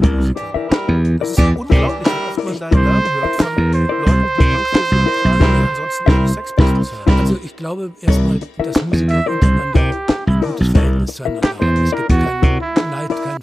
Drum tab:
CC |----------------|----------------|x---------x-----|x---------------|
HH |x-x-x-x-x-xxx-ox|x-x-x-x-x-xxx-ox|----------------|--x-x-x-x-xxx-o-|
CP |----x-------x---|----x-------x---|----------------|----x-------x---|
SD |----o-------o---|----o-------o---|o---o--o--o-----|----o-------o---|
BD |o-------o-o-----|o-------o-o-----|o---o--o--o-----|o-------o-o-----|

CC |----------------|
HH |x-x-x-x-x-x-x-o-|
CP |----x-------x---|
SD |----o-------o---|
BD |o-------o-o-----|